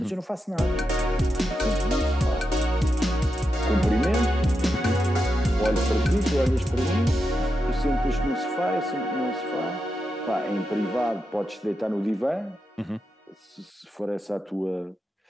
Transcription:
0.58 sub bass D#1, synth pluck A#3 C#4 D#4 F#4, supersaw synth D#4 F#4 A#4 C#5 F#5, ambient pad A#4 F#5 C#6 D#6, soft synth lead D#5, kick, closed hi-hat
0.69 harp C#4
0.78 harp F#4, closed hi-hat, high woodblock
0.89 supersaw synth D#4 F#4 A#4 C#5 F#5, soft synth lead D#5, closed hi-hat
0.94 closed hi-hat
0.99 harp C#4, closed hi-hat
1.10 harp A#4
1.18 synth pluck A#3 C#4 D#4 F#4, supersaw synth D#4 F#4 A#4 C#5 F#5, kick, closed hi-hat
1.25 closed hi-hat
1.30 harp C#4, closed hi-hat
1.35 closed hi-hat
1.40 harp F#4, snare, closed hi-hat
1.50 soft synth lead D#5
1.60 sub bass F#1, harp C#4, supersaw synth D#4 F#4 A#4 C#5 F#5, closed hi-hat, high woodblock
1.71 harp A#4, closed hi-hat
1.75 closed hi-hat
1.80 closed hi-hat
1.91 harp C#4, supersaw synth D#4 F#4 A#4 C#5 F5, soft synth lead D#5
2.00 sub bass C#2, harp F#4, closed hi-hat
2.20 sub bass D#1, synth pluck A#3 C#4 D#4 F#4, harp C#4, supersaw synth D#4 F#4 A#4 C#5 F#5, soft synth lead C#5, kick, closed hi-hat
2.31 harp A#4
2.41 closed hi-hat, high woodblock
2.52 sub bass A#1, harp C#4, supersaw synth D#4 F#4 A#4 C#5 F#5, closed hi-hat
2.57 closed hi-hat
2.61 harp F#4, closed hi-hat
2.80 synth pluck A#3 C#4 D#4 F#4, harp C#4, supersaw synth D#4 F#4 A#4 C#5 F#5, kick, closed hi-hat
2.87 closed hi-hat
2.92 harp A#4, closed hi-hat
2.97 closed hi-hat
3.02 snare, closed hi-hat
3.13 harp C#4
3.22 supersaw synth D#4 F#4 A#4 C#5 F#5, harp F#4, kick, closed hi-hat
3.33 closed hi-hat
3.38 closed hi-hat
3.42 harp C#4, kick, closed hi-hat
3.53 supersaw synth D#4 F#4 A#4 C#5 F5, harp A#4
3.63 sub bass C#2, closed hi-hat
3.73 harp C#4
3.81 sub bass C#2, synth pluck F#3 B3 C#4 D#4 G#4, supersaw synth B3 F#4 G#4 C#5 F#5, harp G#4, ambient pad G#4 F#5 B5 C#6, soft synth lead F#5, kick, closed hi-hat
4.03 harp C#4, closed hi-hat, high woodblock
4.14 supersaw synth B3 F#4 G#4 C#5 F#5, harp B4, soft synth lead F#5, closed hi-hat
4.19 closed hi-hat
4.23 closed hi-hat
4.34 harp C#4
4.42 synth pluck F#3 B3 C#4 D#4, supersaw synth B3 F#4 G#4 C#5 F#5, harp G#4, kick, closed hi-hat
4.46 synth pluck G#4, closed hi-hat
4.55 closed hi-hat
4.59 closed hi-hat
4.64 harp C#4, snare, closed hi-hat
4.75 harp B4, soft synth lead F#5
4.84 sub bass F#2, supersaw synth B3 F#4 G#4 C#5 F#5, closed hi-hat, high woodblock
4.95 harp C#4, closed hi-hat
5.00 closed hi-hat
5.04 harp G#4, closed hi-hat
5.15 supersaw synth B3 F#4 G#4 C#5 F5, soft synth lead F#5
5.25 sub bass B1, harp C#4, closed hi-hat
5.36 harp B4
5.43 sub bass F#1, synth pluck F#3 A#3 C#4 G#4 F5, ambient pad F#3 F5 A#5, supersaw synth A#3 F4 F#4 C#5 F5, soft synth lead F5, kick, closed hi-hat
5.56 harp C#4
5.65 harp F#4, closed hi-hat, high woodblock
5.76 sub bass C#2, supersaw synth A#3 F4 F#4 C#5 F5, closed hi-hat
5.81 closed hi-hat
5.85 harp C#4, closed hi-hat
5.96 harp A#4
6.04 synth pluck F#3 A#3 C#4 G#4 F5, supersaw synth F4, kick, closed hi-hat, high woodblock
6.11 closed hi-hat
6.17 harp C#4, closed hi-hat
6.21 closed hi-hat
6.26 harp F#4, snare, closed hi-hat
6.46 sub bass F#2, harp C#4, kick, closed hi-hat
6.57 harp F4, closed hi-hat
6.62 closed hi-hat
6.67 kick, closed hi-hat
6.77 supersaw synth A#3 F4 F#4 C#5 G#5, harp F#4
6.87 harp C#4, closed hi-hat
7.06 sub bass D#1, synth pluck A#3 C#4 D#4, harp C#4, supersaw synth D#4 F#4 A#4 C#5 F#5, ambient pad D#4 A#4 C#5 F#5, soft synth lead F#5, kick, floor tom, crash
7.10 synth pluck F#4

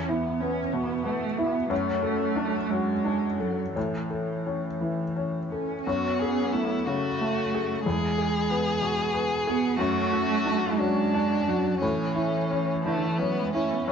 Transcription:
Already playing: felt piano E2, cello C#4
0.09 cello B3, felt piano E4
0.40 felt piano B3, cello C#4
0.73 felt piano B2, cello B3
1.04 cello A3, felt piano B3
1.37 cello B3, felt piano E4
1.70 felt piano F#2, cello A3
2.02 felt piano A4
2.36 felt piano D4
2.69 felt piano F#3, cello G#3
3.05 felt piano D4
3.39 cello F#3, felt piano A4
3.75 felt piano A2, cello E3
4.10 felt piano A4
4.46 felt piano C#4
4.81 felt piano E3
5.16 felt piano C#4
5.52 cello C#4, felt piano A4
5.86 felt piano F#2, cello B3, violin F#4
6.19 violin G#4, felt piano G#4
6.53 felt piano A3, violin E4
6.86 felt piano C#3, cello A3, violin F#4
7.21 felt piano A3
7.54 felt piano G#4
7.84 felt piano E2, cello G#3, violin G#4
8.18 felt piano G#4
8.50 felt piano B3
8.82 felt piano B2
9.14 felt piano B3
9.47 cello B3, felt piano G#4
9.77 felt piano F#2, cello A3, violin F#4
10.13 felt piano F#4
10.46 felt piano D4
10.77 felt piano F#3, cello G#3, violin D4
11.14 felt piano D4
11.46 cello F#3, felt piano F#4
11.81 felt piano A2, cello E3, violin C#4
12.15 felt piano E4
12.51 felt piano C#4
12.84 cello D3, felt piano E3, violin A3
13.04 cello E3
13.18 cello F#3, violin B3, felt piano C#4
13.38 cello G#3
13.53 cello A3, violin C#4, felt piano E4
13.73 cello B3
13.88 felt piano F#2

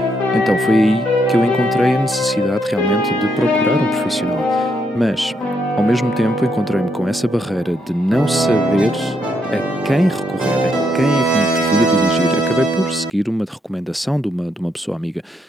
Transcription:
Already playing: tuba C2, trombone section C3 G3, trumpet section C5 E5
0.20 french horn section G4
0.83 french horn section G4
1.05 french horn section B4
1.26 french horn section G4
1.47 french horn section G4
1.91 french horn section G4
2.12 french horn section C5
2.34 french horn section C5
2.56 french horn section C5
2.76 tuba G#1, trombone section C3 A#3, french horn section G#4, trumpet section D#5
3.40 french horn section D#4, trumpet section A#4
4.06 french horn section D#4
4.37 french horn section C4
4.71 french horn section A#3
4.94 french horn section D#4
5.18 french horn section C4
5.38 tuba G1, trombone section D3 G3, french horn section B3, trumpet section D5 G5
8.11 tuba E2, trombone section E3, french horn section E4, trumpet section E5, tam-tam
8.76 tuba C2, trombone section C3, french horn section C4, trumpet section C5
8.98 tuba C2, trombone section C3, french horn section C4, trumpet section C5
9.20 tuba A1, trombone section A2, french horn section A3, trumpet section A4
9.41 tuba G1, trombone section G2, french horn section G3, trumpet section G4
10.39 tuba C2, trombone section C3, french horn section C4, trumpet section C5
10.71 tuba E2, trombone section E3, french horn section E4, trumpet section E5

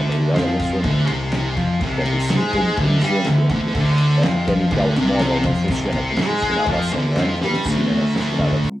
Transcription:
Already playing: picked electric bass D2, distorted electric guitar D3
0.12 ride
0.35 picked electric bass F2, distorted electric guitar F3, snare, ride
0.60 kick, ride
0.84 picked electric bass D2, distorted electric guitar D3, kick, ride
1.07 picked electric bass C2, distorted electric guitar C3, ride
1.32 snare, ride
1.57 picked electric bass F2, distorted electric guitar F3, kick, ride
1.81 picked electric bass C2, distorted electric guitar C3, kick, ride
2.06 ride
2.29 picked electric bass G#2, distorted electric guitar G#3, snare, ride
2.53 kick, ride
2.77 picked electric bass D2, distorted electric guitar D3, kick, ride
3.01 picked electric bass G2, distorted electric guitar G3, ride
3.24 picked electric bass D2, distorted electric guitar D3, snare, ride
3.49 picked electric bass D2, distorted electric guitar D3, kick, ride
3.75 picked electric bass D2, distorted electric guitar D3, kick, crash
3.98 ride
4.23 picked electric bass F2, distorted electric guitar F3, snare, ride
4.48 kick, ride
4.71 picked electric bass D2, distorted electric guitar D3, kick, ride
4.96 picked electric bass C2, distorted electric guitar C3, ride
5.19 snare, ride
5.43 picked electric bass F2, distorted electric guitar F3, kick, ride
5.68 picked electric bass C2, distorted electric guitar C3, kick, ride
5.92 kick, ride
6.16 picked electric bass G#2, snare, ride
6.21 distorted electric guitar G#3
6.42 kick, ride
6.66 picked electric bass F2, distorted electric guitar F3, kick, ride
6.92 picked electric bass D2, distorted electric guitar D3, ride
7.16 picked electric bass F2, distorted electric guitar F3, snare, ride
7.40 picked electric bass G2, distorted electric guitar G3, snare
7.54 snare
7.65 picked electric bass D2, distorted electric guitar D3 A3, kick, crash
7.70 distorted electric guitar D4
7.91 picked electric bass D2
8.14 picked electric bass D2, distorted electric guitar D3 A3, snare, open hi-hat
8.20 distorted electric guitar D4
8.39 picked electric bass D2, distorted electric guitar D4, kick
8.44 distorted electric guitar A3
8.52 kick
8.64 picked electric bass D2, kick, open hi-hat

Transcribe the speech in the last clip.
a humanidade avançou muito. Não é? E, portanto, assim como, por exemplo, a mecânica automóvel não funciona como funcionava há 100 anos, a medicina não funcionava como